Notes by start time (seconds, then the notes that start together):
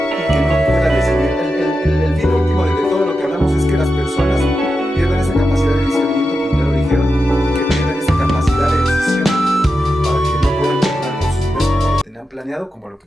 Already playing: D4 E4 G4 A#4 C#5 E5 C#6
0.11 D4 A#4
0.29 D2 F#4 D5
0.51 E4 C#5
0.67 B1 D4 F#4 A4 C#5 D5 A5
0.90 D4 B4
1.06 D4 F#4 A4 C#5
1.85 D#2
2.23 E2 D4 F#4 G4 B4 F#5 B5
2.83 D4 F#4 G4 D5
3.40 D2 C#4 E4 F#4 A4 F#5 C#6
4.18 C#2 C#4 E4 F#4 B4 C#5
4.40 D4 B4
4.58 C#4 A4
4.79 A3 F#4
4.97 F1
5.34 F#1 C#4 D4 E4 A#4 E5 C#6
5.94 C#4 D4 E4 A#4
6.53 D2
6.91 B1 C#4 D4 F#4 A4 B4 A5 D6
7.29 C#4 D4 F#4 A4
7.69 D2, snare
8.08 D#2 D6, mid tom
8.29 floor tom
8.47 E1 B3 D4 G4 B4 F#5 G5 D6 E6, kick, closed hi-hat
8.68 closed hi-hat
8.86 G6, closed hi-hat
9.07 F#3 B3 D4 A4, closed hi-hat
9.26 E6, snare, closed hi-hat
9.47 closed hi-hat
9.64 D2 C#3 E4 F#4 A4 D5 B5 D6, kick, closed hi-hat
9.85 closed hi-hat
10.04 C#6, closed hi-hat
10.25 closed hi-hat
10.42 C#3 E4 F#4 A4 C#5 B5, kick, closed hi-hat
10.64 D4 B4, closed hi-hat
10.82 C#4 A4 A5, snare, closed hi-hat
11.02 A3 F#4, closed hi-hat
11.20 F1 A5, closed hi-hat
11.41 closed hi-hat
11.55 C6
11.59 F#1 D4 E4 A#4 C#5 D5 A#5 C#6, closed hi-hat
11.80 closed hi-hat
11.98 closed hi-hat